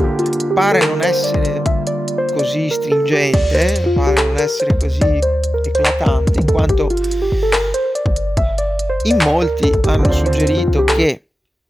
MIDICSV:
0, 0, Header, 1, 6, 480
1, 0, Start_track
1, 0, Key_signature, -1, "minor"
1, 0, Tempo, 419580
1, 1897, Time_signature, 4, 2, 24, 8
1, 12679, End_track
2, 0, Start_track
2, 0, Title_t, "Synth keys"
2, 0, Program_c, 0, 88
2, 0, Note_on_c, 0, 67, 83
2, 170, Note_off_c, 0, 67, 0
2, 218, Note_on_c, 0, 65, 80
2, 555, Note_off_c, 0, 65, 0
2, 578, Note_on_c, 0, 67, 73
2, 770, Note_off_c, 0, 67, 0
2, 816, Note_on_c, 0, 69, 73
2, 912, Note_off_c, 0, 69, 0
2, 935, Note_on_c, 0, 70, 91
2, 1128, Note_off_c, 0, 70, 0
2, 1176, Note_on_c, 0, 72, 91
2, 1369, Note_off_c, 0, 72, 0
2, 1416, Note_on_c, 0, 74, 75
2, 1867, Note_off_c, 0, 74, 0
2, 1899, Note_on_c, 0, 76, 81
2, 2090, Note_off_c, 0, 76, 0
2, 2140, Note_on_c, 0, 74, 71
2, 2476, Note_off_c, 0, 74, 0
2, 2496, Note_on_c, 0, 72, 78
2, 2688, Note_off_c, 0, 72, 0
2, 2734, Note_on_c, 0, 74, 69
2, 3074, Note_off_c, 0, 74, 0
2, 3099, Note_on_c, 0, 70, 71
2, 3290, Note_off_c, 0, 70, 0
2, 3335, Note_on_c, 0, 69, 86
2, 3528, Note_off_c, 0, 69, 0
2, 3579, Note_on_c, 0, 67, 78
2, 3770, Note_off_c, 0, 67, 0
2, 3816, Note_on_c, 0, 74, 81
2, 4008, Note_off_c, 0, 74, 0
2, 4058, Note_on_c, 0, 72, 88
2, 4396, Note_off_c, 0, 72, 0
2, 4416, Note_on_c, 0, 65, 70
2, 4608, Note_off_c, 0, 65, 0
2, 4655, Note_on_c, 0, 67, 88
2, 4752, Note_off_c, 0, 67, 0
2, 4776, Note_on_c, 0, 69, 87
2, 4969, Note_off_c, 0, 69, 0
2, 5016, Note_on_c, 0, 70, 79
2, 5208, Note_off_c, 0, 70, 0
2, 5260, Note_on_c, 0, 72, 79
2, 5709, Note_off_c, 0, 72, 0
2, 5737, Note_on_c, 0, 74, 87
2, 5929, Note_off_c, 0, 74, 0
2, 5976, Note_on_c, 0, 72, 80
2, 6314, Note_off_c, 0, 72, 0
2, 6337, Note_on_c, 0, 70, 74
2, 6529, Note_off_c, 0, 70, 0
2, 6578, Note_on_c, 0, 72, 82
2, 6915, Note_off_c, 0, 72, 0
2, 6937, Note_on_c, 0, 70, 78
2, 7388, Note_off_c, 0, 70, 0
2, 7417, Note_on_c, 0, 69, 81
2, 7609, Note_off_c, 0, 69, 0
2, 7660, Note_on_c, 0, 67, 87
2, 7851, Note_off_c, 0, 67, 0
2, 7897, Note_on_c, 0, 65, 82
2, 8235, Note_off_c, 0, 65, 0
2, 8257, Note_on_c, 0, 67, 76
2, 8449, Note_off_c, 0, 67, 0
2, 8496, Note_on_c, 0, 69, 74
2, 8592, Note_off_c, 0, 69, 0
2, 8613, Note_on_c, 0, 70, 95
2, 8807, Note_off_c, 0, 70, 0
2, 8855, Note_on_c, 0, 72, 92
2, 9048, Note_off_c, 0, 72, 0
2, 9095, Note_on_c, 0, 74, 78
2, 9547, Note_off_c, 0, 74, 0
2, 9580, Note_on_c, 0, 76, 85
2, 9771, Note_off_c, 0, 76, 0
2, 9820, Note_on_c, 0, 74, 74
2, 10156, Note_off_c, 0, 74, 0
2, 10175, Note_on_c, 0, 72, 80
2, 10368, Note_off_c, 0, 72, 0
2, 10416, Note_on_c, 0, 74, 71
2, 10754, Note_off_c, 0, 74, 0
2, 10778, Note_on_c, 0, 70, 73
2, 10970, Note_off_c, 0, 70, 0
2, 11016, Note_on_c, 0, 69, 88
2, 11208, Note_off_c, 0, 69, 0
2, 11257, Note_on_c, 0, 67, 81
2, 11449, Note_off_c, 0, 67, 0
2, 11496, Note_on_c, 0, 74, 82
2, 11688, Note_off_c, 0, 74, 0
2, 11739, Note_on_c, 0, 72, 89
2, 12076, Note_off_c, 0, 72, 0
2, 12097, Note_on_c, 0, 65, 70
2, 12289, Note_off_c, 0, 65, 0
2, 12334, Note_on_c, 0, 67, 86
2, 12431, Note_off_c, 0, 67, 0
2, 12455, Note_on_c, 0, 69, 89
2, 12648, Note_off_c, 0, 69, 0
2, 12679, End_track
3, 0, Start_track
3, 0, Title_t, "Grand piano"
3, 0, Program_c, 1, 0
3, 0, Note_on_c, 1, 50, 72
3, 0, Note_on_c, 1, 58, 60
3, 0, Note_on_c, 1, 65, 56
3, 43, Note_on_c, 1, 67, 78
3, 218, Control_c, 1, 64, 127
3, 3738, Note_off_c, 1, 50, 0
3, 3760, Note_off_c, 1, 58, 0
3, 3782, Note_off_c, 1, 65, 0
3, 3804, Note_off_c, 1, 67, 0
3, 3832, Control_c, 1, 64, 0
3, 11429, Note_on_c, 1, 50, 72
3, 11472, Note_on_c, 1, 60, 70
3, 11516, Note_on_c, 1, 65, 62
3, 11560, Note_on_c, 1, 72, 70
3, 11710, Control_c, 1, 64, 127
3, 12679, Note_off_c, 1, 50, 0
3, 12679, Note_off_c, 1, 60, 0
3, 12679, Note_off_c, 1, 65, 0
3, 12679, Note_off_c, 1, 72, 0
3, 12679, End_track
4, 0, Start_track
4, 0, Title_t, "Ambient pad"
4, 0, Program_c, 2, 92
4, 0, Note_on_c, 2, 50, 81
4, 0, Note_on_c, 2, 55, 75
4, 0, Note_on_c, 2, 58, 74
4, 0, Note_on_c, 2, 65, 94
4, 3778, Note_off_c, 2, 50, 0
4, 3778, Note_off_c, 2, 55, 0
4, 3778, Note_off_c, 2, 58, 0
4, 3778, Note_off_c, 2, 65, 0
4, 12679, End_track
5, 0, Start_track
5, 0, Title_t, "808-style bass"
5, 0, Program_c, 3, 38
5, 3816, Note_on_c, 3, 38, 104
5, 4295, Note_on_c, 3, 41, 98
5, 4313, Note_off_c, 3, 38, 0
5, 4524, Note_off_c, 3, 41, 0
5, 4535, Note_on_c, 3, 36, 100
5, 4996, Note_off_c, 3, 36, 0
5, 5377, Note_on_c, 3, 38, 104
5, 5722, Note_off_c, 3, 38, 0
5, 5736, Note_on_c, 3, 38, 112
5, 6890, Note_off_c, 3, 38, 0
5, 6936, Note_on_c, 3, 38, 105
5, 7166, Note_off_c, 3, 38, 0
5, 7176, Note_on_c, 3, 38, 109
5, 7291, Note_off_c, 3, 38, 0
5, 7297, Note_on_c, 3, 50, 105
5, 7409, Note_off_c, 3, 50, 0
5, 7416, Note_on_c, 3, 38, 102
5, 7529, Note_off_c, 3, 38, 0
5, 7536, Note_on_c, 3, 38, 100
5, 7651, Note_off_c, 3, 38, 0
5, 7656, Note_on_c, 3, 31, 109
5, 8347, Note_off_c, 3, 31, 0
5, 8376, Note_on_c, 3, 31, 101
5, 8837, Note_off_c, 3, 31, 0
5, 9217, Note_on_c, 3, 31, 102
5, 9562, Note_off_c, 3, 31, 0
5, 9576, Note_on_c, 3, 31, 107
5, 10297, Note_on_c, 3, 38, 98
5, 10314, Note_off_c, 3, 31, 0
5, 10980, Note_off_c, 3, 38, 0
5, 11017, Note_on_c, 3, 38, 110
5, 11132, Note_off_c, 3, 38, 0
5, 11138, Note_on_c, 3, 31, 101
5, 11249, Note_off_c, 3, 31, 0
5, 11256, Note_on_c, 3, 31, 104
5, 11369, Note_off_c, 3, 31, 0
5, 11376, Note_on_c, 3, 31, 98
5, 11491, Note_off_c, 3, 31, 0
5, 11496, Note_on_c, 3, 38, 105
5, 11977, Note_on_c, 3, 41, 99
5, 11994, Note_off_c, 3, 38, 0
5, 12205, Note_off_c, 3, 41, 0
5, 12215, Note_on_c, 3, 36, 105
5, 12677, Note_off_c, 3, 36, 0
5, 12679, End_track
6, 0, Start_track
6, 0, Title_t, "Drums"
6, 217, Note_on_c, 9, 42, 46
6, 296, Note_off_c, 9, 42, 0
6, 296, Note_on_c, 9, 42, 61
6, 376, Note_off_c, 9, 42, 0
6, 376, Note_on_c, 9, 42, 79
6, 458, Note_off_c, 9, 42, 0
6, 458, Note_on_c, 9, 42, 79
6, 573, Note_off_c, 9, 42, 0
6, 937, Note_on_c, 9, 39, 117
6, 940, Note_on_c, 9, 42, 80
6, 1051, Note_off_c, 9, 39, 0
6, 1055, Note_off_c, 9, 42, 0
6, 1175, Note_on_c, 9, 42, 88
6, 1290, Note_off_c, 9, 42, 0
6, 1417, Note_on_c, 9, 42, 59
6, 1532, Note_off_c, 9, 42, 0
6, 1537, Note_on_c, 9, 36, 87
6, 1651, Note_off_c, 9, 36, 0
6, 1658, Note_on_c, 9, 42, 75
6, 1772, Note_off_c, 9, 42, 0
6, 1896, Note_on_c, 9, 36, 110
6, 1896, Note_on_c, 9, 42, 71
6, 2010, Note_off_c, 9, 36, 0
6, 2010, Note_off_c, 9, 42, 0
6, 2136, Note_on_c, 9, 42, 70
6, 2250, Note_off_c, 9, 42, 0
6, 2378, Note_on_c, 9, 42, 77
6, 2492, Note_off_c, 9, 42, 0
6, 2616, Note_on_c, 9, 42, 40
6, 2730, Note_off_c, 9, 42, 0
6, 2736, Note_on_c, 9, 42, 66
6, 2851, Note_off_c, 9, 42, 0
6, 3816, Note_on_c, 9, 36, 115
6, 3816, Note_on_c, 9, 42, 76
6, 3816, Note_on_c, 9, 49, 91
6, 3930, Note_off_c, 9, 36, 0
6, 3931, Note_off_c, 9, 42, 0
6, 3931, Note_off_c, 9, 49, 0
6, 4056, Note_on_c, 9, 42, 47
6, 4137, Note_off_c, 9, 42, 0
6, 4137, Note_on_c, 9, 42, 64
6, 4216, Note_off_c, 9, 42, 0
6, 4216, Note_on_c, 9, 42, 81
6, 4298, Note_off_c, 9, 42, 0
6, 4298, Note_on_c, 9, 42, 82
6, 4412, Note_off_c, 9, 42, 0
6, 4776, Note_on_c, 9, 39, 121
6, 4780, Note_on_c, 9, 42, 77
6, 4891, Note_off_c, 9, 39, 0
6, 4894, Note_off_c, 9, 42, 0
6, 5015, Note_on_c, 9, 42, 88
6, 5130, Note_off_c, 9, 42, 0
6, 5258, Note_on_c, 9, 42, 63
6, 5372, Note_off_c, 9, 42, 0
6, 5377, Note_on_c, 9, 36, 89
6, 5491, Note_off_c, 9, 36, 0
6, 5499, Note_on_c, 9, 42, 76
6, 5613, Note_off_c, 9, 42, 0
6, 5736, Note_on_c, 9, 36, 112
6, 5737, Note_on_c, 9, 42, 77
6, 5851, Note_off_c, 9, 36, 0
6, 5851, Note_off_c, 9, 42, 0
6, 5977, Note_on_c, 9, 42, 77
6, 6091, Note_off_c, 9, 42, 0
6, 6218, Note_on_c, 9, 42, 79
6, 6333, Note_off_c, 9, 42, 0
6, 6456, Note_on_c, 9, 42, 40
6, 6571, Note_off_c, 9, 42, 0
6, 6576, Note_on_c, 9, 42, 65
6, 6691, Note_off_c, 9, 42, 0
6, 6697, Note_on_c, 9, 39, 119
6, 6700, Note_on_c, 9, 42, 81
6, 6811, Note_off_c, 9, 39, 0
6, 6815, Note_off_c, 9, 42, 0
6, 6936, Note_on_c, 9, 36, 101
6, 7050, Note_off_c, 9, 36, 0
6, 7176, Note_on_c, 9, 36, 86
6, 7177, Note_on_c, 9, 42, 63
6, 7257, Note_off_c, 9, 42, 0
6, 7257, Note_on_c, 9, 42, 49
6, 7291, Note_off_c, 9, 36, 0
6, 7297, Note_on_c, 9, 36, 90
6, 7337, Note_off_c, 9, 42, 0
6, 7337, Note_on_c, 9, 42, 36
6, 7411, Note_off_c, 9, 36, 0
6, 7416, Note_on_c, 9, 36, 90
6, 7418, Note_off_c, 9, 42, 0
6, 7418, Note_on_c, 9, 42, 82
6, 7530, Note_off_c, 9, 36, 0
6, 7533, Note_off_c, 9, 42, 0
6, 7536, Note_on_c, 9, 36, 95
6, 7650, Note_off_c, 9, 36, 0
6, 7656, Note_on_c, 9, 36, 113
6, 7656, Note_on_c, 9, 42, 77
6, 7770, Note_off_c, 9, 36, 0
6, 7770, Note_off_c, 9, 42, 0
6, 7896, Note_on_c, 9, 42, 45
6, 7976, Note_off_c, 9, 42, 0
6, 7976, Note_on_c, 9, 42, 61
6, 8057, Note_off_c, 9, 42, 0
6, 8057, Note_on_c, 9, 42, 81
6, 8138, Note_off_c, 9, 42, 0
6, 8138, Note_on_c, 9, 42, 78
6, 8253, Note_off_c, 9, 42, 0
6, 8617, Note_on_c, 9, 39, 120
6, 8620, Note_on_c, 9, 42, 80
6, 8731, Note_off_c, 9, 39, 0
6, 8735, Note_off_c, 9, 42, 0
6, 8856, Note_on_c, 9, 42, 90
6, 8970, Note_off_c, 9, 42, 0
6, 9098, Note_on_c, 9, 42, 63
6, 9213, Note_off_c, 9, 42, 0
6, 9217, Note_on_c, 9, 36, 93
6, 9331, Note_off_c, 9, 36, 0
6, 9338, Note_on_c, 9, 42, 76
6, 9452, Note_off_c, 9, 42, 0
6, 9576, Note_on_c, 9, 36, 113
6, 9576, Note_on_c, 9, 42, 75
6, 9691, Note_off_c, 9, 36, 0
6, 9691, Note_off_c, 9, 42, 0
6, 9817, Note_on_c, 9, 42, 77
6, 9931, Note_off_c, 9, 42, 0
6, 10059, Note_on_c, 9, 42, 79
6, 10173, Note_off_c, 9, 42, 0
6, 10297, Note_on_c, 9, 42, 40
6, 10411, Note_off_c, 9, 42, 0
6, 10417, Note_on_c, 9, 42, 66
6, 10531, Note_off_c, 9, 42, 0
6, 10537, Note_on_c, 9, 39, 120
6, 10541, Note_on_c, 9, 42, 79
6, 10652, Note_off_c, 9, 39, 0
6, 10655, Note_off_c, 9, 42, 0
6, 11016, Note_on_c, 9, 36, 88
6, 11017, Note_on_c, 9, 42, 63
6, 11131, Note_off_c, 9, 36, 0
6, 11131, Note_off_c, 9, 42, 0
6, 11137, Note_on_c, 9, 36, 89
6, 11137, Note_on_c, 9, 42, 37
6, 11251, Note_off_c, 9, 42, 0
6, 11252, Note_off_c, 9, 36, 0
6, 11256, Note_on_c, 9, 36, 88
6, 11258, Note_on_c, 9, 42, 82
6, 11370, Note_off_c, 9, 36, 0
6, 11372, Note_off_c, 9, 42, 0
6, 11376, Note_on_c, 9, 36, 95
6, 11490, Note_off_c, 9, 36, 0
6, 11496, Note_on_c, 9, 36, 109
6, 11496, Note_on_c, 9, 42, 75
6, 11610, Note_off_c, 9, 42, 0
6, 11611, Note_off_c, 9, 36, 0
6, 11736, Note_on_c, 9, 42, 47
6, 11817, Note_off_c, 9, 42, 0
6, 11817, Note_on_c, 9, 42, 62
6, 11896, Note_off_c, 9, 42, 0
6, 11896, Note_on_c, 9, 42, 81
6, 11978, Note_off_c, 9, 42, 0
6, 11978, Note_on_c, 9, 42, 79
6, 12092, Note_off_c, 9, 42, 0
6, 12456, Note_on_c, 9, 39, 117
6, 12460, Note_on_c, 9, 42, 81
6, 12571, Note_off_c, 9, 39, 0
6, 12575, Note_off_c, 9, 42, 0
6, 12679, End_track
0, 0, End_of_file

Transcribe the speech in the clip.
pare non essere così stringente, pare non essere così eclatante, in quanto in molti hanno suggerito che